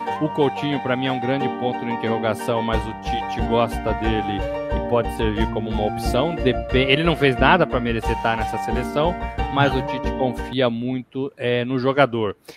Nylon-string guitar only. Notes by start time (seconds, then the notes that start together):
0.08 G2
1.40 A#3 D4 G4
2.06 A#3 D4 G4
2.73 G2
3.40 A#3 D4 G4
4.07 D3
4.72 A#3 D4 G4
5.40 A#2
6.05 A#3 D4 F4
6.72 F2
7.38 A#3 D4 F4
8.05 G2
8.71 A#3 D4 G4
9.38 D3
10.03 A#3 D4 G4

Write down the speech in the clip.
O Coutinho, para mim, é um grande ponto de interrogação, mas o Tite gosta dele e pode servir como uma opção. Ele não fez nada para merecer estar nessa seleção, mas não. o Tite confia muito é, no jogador.